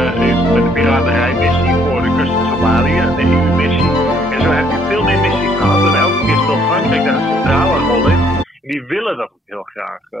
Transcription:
Already playing: A3 C4 A4 C5 E5
0.14 F1 F2 A#3 D4 F4 A#4 F5
0.45 A#3 D4 F4 A#4 E5
0.75 F1 F2 A#3 D4 F4 A#4 D5
1.06 A#3 D4 F4 A#4
1.35 F1 F2 A3 C4 F4 C5 F5
1.66 A3 C4 F4 C5 G5
1.97 F1 F2 A3 C4 F4 C5 A5
2.28 A3 C4 F4 C5
2.58 F1 F2 A3 C4 F4 C5
2.88 A3 C4 F4 C5
3.18 F1 F2 A3 C4 F4 C5
3.49 A3 C4 F4 C5
3.79 F1 F2 C4 D4 A4 C5 C6
3.95 B5
4.09 A3 C4 F4 D5 A5
4.39 F1 F2 C4 D4 A4 C5 F5
4.70 A3 C4 F4 D5 G5
5.00 G1 G2 F3 D4 G4 B4 A5
5.32 G3 B3 F4 D5 B5
5.62 G1 G2 F3 D4 G4 B4 D6
5.93 G3 B3 F4 D5
6.23 A1 A2 A3 C4 A4 C6
6.40 B5
6.54 E3 A3 E4 C5 A5
6.84 A1 A2 A3 C4 A4 F5
7.15 E3 A3 E4 C5 G5
7.45 F1 F2 F3 C4 F4 A4 A5
7.75 A3 D4 C5 B5
8.06 F1 F2 F3 C4 F4 A4 A5
8.37 A3 D4 C5

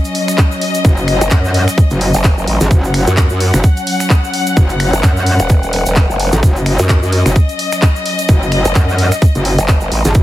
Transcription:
Already playing: F#3 C#4 D#5
0.05 closed hi-hat, shaker
0.15 open hi-hat
0.28 finger snap, closed hi-hat, shaker
0.38 kick, clap, closed hi-hat, shaker
0.52 shaker
0.61 open hi-hat
0.74 closed hi-hat, shaker
0.85 F#1, kick, closed hi-hat, shaker
0.97 shaker
1.08 finger snap, open hi-hat
1.21 F#1, closed hi-hat, shaker
1.31 F#2, kick, clap, closed hi-hat, shaker
1.45 shaker
1.54 open hi-hat
1.68 finger snap, closed hi-hat, shaker
1.78 kick, closed hi-hat, shaker
1.90 F#1, closed hi-hat, shaker
2.01 open hi-hat
2.14 F#1, closed hi-hat, shaker
2.24 kick, clap, open hi-hat, shaker
2.38 F#1, shaker
2.48 A1, open hi-hat
2.61 G#1, closed hi-hat, shaker
2.71 F#1 F#5, kick, closed hi-hat, shaker
2.84 shaker
2.94 finger snap, open hi-hat
3.07 F#2, closed hi-hat, shaker
3.17 kick, clap, closed hi-hat, shaker
3.29 F#2, shaker
3.40 open hi-hat
3.54 F#1, finger snap, closed hi-hat, shaker
3.64 kick, closed hi-hat, shaker
3.77 closed hi-hat, shaker
3.87 open hi-hat
4.00 finger snap, closed hi-hat, shaker
4.10 kick, clap, closed hi-hat, shaker
4.24 shaker
4.34 open hi-hat
4.47 closed hi-hat, shaker
4.57 F#1, kick, closed hi-hat, shaker
4.69 closed hi-hat, shaker
4.80 finger snap, open hi-hat
4.93 F#1, closed hi-hat, shaker
5.03 F#2, kick, clap, closed hi-hat, shaker
5.17 shaker
5.26 open hi-hat
5.39 E1, finger snap, closed hi-hat, shaker
5.49 kick, closed hi-hat, shaker
5.63 closed hi-hat, shaker
5.73 open hi-hat
5.86 E1, closed hi-hat, shaker
5.96 kick, clap, open hi-hat, shaker
6.10 F#1, shaker
6.20 open hi-hat
6.32 A1, closed hi-hat, shaker
6.43 F#1 D#5, kick, closed hi-hat, shaker
6.56 shaker
6.66 finger snap, open hi-hat
6.79 F#2, closed hi-hat, shaker
6.89 kick, clap, closed hi-hat, shaker
7.03 F#2, shaker
7.12 open hi-hat
7.26 F#1, finger snap, closed hi-hat, shaker
7.36 kick, closed hi-hat, shaker
7.49 closed hi-hat, shaker
7.59 open hi-hat
7.72 finger snap, closed hi-hat, shaker
7.82 kick, clap, closed hi-hat, shaker
7.96 shaker
8.06 open hi-hat
8.19 closed hi-hat, shaker
8.29 F#1, kick, closed hi-hat, shaker
8.42 shaker
8.52 finger snap, open hi-hat
8.65 F#1, closed hi-hat, shaker
8.75 F#2, kick, clap, closed hi-hat, shaker
8.89 shaker
8.98 open hi-hat
9.12 finger snap, closed hi-hat, shaker
9.22 kick, closed hi-hat, shaker
9.35 F#1, closed hi-hat, shaker
9.45 open hi-hat
9.58 F#1, closed hi-hat, shaker
9.68 kick, clap, open hi-hat, shaker
9.81 F#1, shaker
9.92 A1, open hi-hat
10.05 G#1, closed hi-hat, shaker
10.14 F#1 F#4, kick, closed hi-hat, shaker

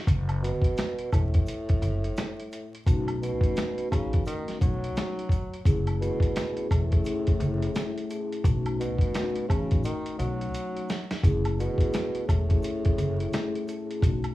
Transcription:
0.07 F#1, kick, closed hi-hat, shaker
0.29 closed hi-hat, high woodblock
0.43 B2, closed hi-hat, shaker
0.62 kick, closed hi-hat
0.77 snare, closed hi-hat, shaker
0.99 closed hi-hat
1.12 E1 A2, kick, closed hi-hat, high woodblock, shaker
1.34 kick, closed hi-hat
1.46 closed hi-hat, shaker
1.69 kick, closed hi-hat
1.82 F#1, closed hi-hat, shaker
2.04 closed hi-hat
2.17 snare, closed hi-hat, shaker
2.40 closed hi-hat
2.52 closed hi-hat, shaker
2.74 closed hi-hat
2.86 B1 A3 C#4 D#4 F#4, kick, closed hi-hat, shaker
3.08 closed hi-hat, high woodblock
3.22 B2, closed hi-hat, shaker
3.41 kick, closed hi-hat
3.56 snare, closed hi-hat, shaker
3.78 closed hi-hat
3.90 A1 C#3, kick, closed hi-hat, high woodblock, shaker
4.13 kick, closed hi-hat
4.25 D#3, closed hi-hat, shaker
4.48 snare, closed hi-hat
4.61 B1 F#3, kick, closed hi-hat, shaker
4.84 closed hi-hat
4.96 snare, closed hi-hat, shaker
5.19 closed hi-hat
5.29 kick, closed hi-hat, shaker
5.54 closed hi-hat
5.65 F#1 A3 C#4 E4 G#4, kick, closed hi-hat, shaker
5.87 closed hi-hat, high woodblock
6.01 B2, closed hi-hat, shaker
6.20 kick, closed hi-hat
6.36 snare, closed hi-hat, shaker
6.57 closed hi-hat
6.70 E1 A2, kick, closed hi-hat, high woodblock, shaker
6.91 A3 C#4 E4 G#4, kick, closed hi-hat
7.04 A3 C#4 E4 G#4, closed hi-hat, shaker
7.27 kick, closed hi-hat
7.40 F#1, closed hi-hat, shaker
7.62 closed hi-hat
7.75 snare, closed hi-hat, shaker
7.98 closed hi-hat
8.09 A3 C#4 E4 G#4, closed hi-hat, shaker
8.33 closed hi-hat
8.43 B1 A3 C#4 D#4 F#4, kick, closed hi-hat, shaker
8.66 closed hi-hat, high woodblock
8.80 B2, closed hi-hat, shaker
8.99 kick, closed hi-hat
9.14 snare, closed hi-hat, shaker
9.36 closed hi-hat
9.48 A1 C#3, kick, closed hi-hat, high woodblock, shaker
9.71 kick, closed hi-hat
9.83 D#3, closed hi-hat, shaker
10.06 closed hi-hat
10.18 B1 F#3, closed hi-hat, shaker
10.41 closed hi-hat
10.54 closed hi-hat, shaker
10.76 closed hi-hat
10.89 snare, closed hi-hat, shaker
11.11 snare, closed hi-hat
11.22 F#1 A3 C#4 E4 G#4, kick, closed hi-hat, shaker
11.45 closed hi-hat, high woodblock
11.59 B2, closed hi-hat, shaker
11.78 kick, closed hi-hat
11.93 snare, closed hi-hat, shaker
12.15 closed hi-hat
12.28 E1 A2, kick, closed hi-hat, high woodblock, shaker
12.49 A3 C#4 E4 G#4, kick, closed hi-hat
12.62 A3 C#4 E4 G#4, closed hi-hat, shaker
12.85 kick, closed hi-hat
12.98 F#1, closed hi-hat, shaker
13.20 closed hi-hat
13.33 snare, closed hi-hat, shaker
13.56 closed hi-hat
13.67 A3 C#4 E4 G#4, closed hi-hat, shaker
13.91 closed hi-hat
14.01 B1 A3 C#4 D#4 F#4, kick, closed hi-hat, shaker
14.24 closed hi-hat, high woodblock

